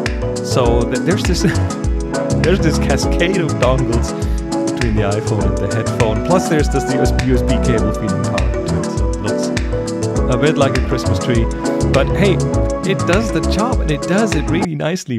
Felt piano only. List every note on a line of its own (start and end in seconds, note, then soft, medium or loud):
0.00 0.63 B3 medium
0.00 0.68 D4 medium
0.00 0.67 F#4 medium
0.00 0.67 A4 medium
0.00 0.67 D5 loud
0.63 2.09 B3 loud
0.63 2.10 C#4 medium
0.63 2.10 E4 medium
0.63 2.11 G#4 medium
0.63 2.11 C#5 loud
2.11 2.98 B3 medium
2.11 2.99 C#4 medium
2.11 2.99 E4 medium
2.11 3.00 G#4 medium
2.15 3.00 C#5 medium
3.02 4.48 C#4 medium
3.02 4.48 E4 medium
3.02 4.49 G#4 medium
3.02 4.49 C#5 loud
4.51 5.37 C#4 medium
4.51 5.37 E4 medium
4.51 5.38 C#5 medium
4.51 5.38 G#5 medium
5.38 6.85 B3 medium
5.38 6.85 D4 medium
5.38 6.86 F#4 medium
5.38 6.86 A4 medium
5.38 6.87 D5 loud
6.87 7.74 B3 medium
6.87 7.74 D4 medium
6.87 7.75 F#4 medium
6.87 7.75 A4 medium
6.91 7.76 D5 medium
7.76 9.22 B3 medium
7.76 9.23 D4 medium
7.76 9.23 F#4 medium
7.76 9.24 A4 medium
7.76 9.24 D5 loud
9.25 10.11 B3 medium
9.25 10.12 D4 medium
9.25 10.12 F#4 medium
9.25 10.13 A4 medium
9.29 10.14 D5 medium
10.14 11.61 C#3 medium
10.14 11.60 B3 medium
10.14 11.61 E4 medium
10.14 11.62 G#4 medium
10.14 11.62 B4 loud
11.63 12.49 B3 medium
11.63 12.50 C#4 medium
11.63 12.50 E4 medium
11.63 12.51 G#4 medium
11.67 12.51 C#5 medium
12.52 13.98 C#4 medium
12.52 13.99 E4 medium
12.52 13.99 G#4 medium
12.52 14.00 C#5 loud
14.60 14.65 A3 loud
14.60 14.65 C#4 medium
14.60 14.65 E4 medium
14.60 14.65 G#4 medium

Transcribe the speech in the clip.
So th- there's this there's this cascade of dongles between the iPhone and the headphone. Plus, there's this USB cable feeding power into it, so it looks a bit like a Christmas tree. But hey, it does the job and it does it really nicely.